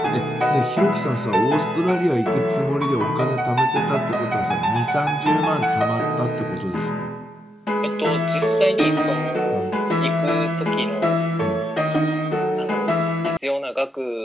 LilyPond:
<<
  \new Staff \with { instrumentName = "Upright piano" } { \time 4/4 \key e \major \tempo 4 = 161 <gis' gis''>4 <fis' b' dis'' fis''>4 <e' gis' b' e''>4 r8 <a' a''>8 | <gis' b' e'' gis''>4 <fis' fis''>4 <e' a' cis'' e''>4 r8 cis'''8 | b''8 dis''8 fis''8 a''8 gis''8 e''8 dis''8 fis''8 | \tuplet 3/2 { gis''8 a''8 gis''8 } fis''8 gis''8 a''8 gis''8 fis''8 dis''8~ |
dis''2 r2 | r8 <gis gis' b'>4 <e e' e''>4 <a a' cis''>4 <dis dis' dis''>8 | <dis dis' dis''>4 <fis fis' a'>4 <gis gis' b'>8 <e e' e''>4 <e e' e''>8~ | <e e' e''>8 <gis gis' b'>4 <e e' e''>4 <a a' cis''>4 <dis dis' dis''>8 |
<dis dis' dis''>4 <fis fis' a'>4 <gis gis' b'>8 <e e' e''>4 <e e' e''>8 | }
  \new Staff \with { instrumentName = "Upright piano" } { \clef bass \time 4/4 \key e \major <b, dis a>4. r8 <e, b, gis>4. r8 | <e, b, gis>8 r4. <fis, e a>2 | <b, dis a>8 r4. <e, b, gis>2~ | <e, b, gis>2 <fis, e a>4. r8 |
<b, dis a>4. r8 <e, b, gis>8 r4. | r1 | r1 | r1 |
r1 | }
>>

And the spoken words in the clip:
えねひろきさんさオーストラリア行くつもりでお金貯めてたってことはさ2 3 0万貯まったってことですね。えっと実際にその、うん。行く時のうん。なんだろう必要な額う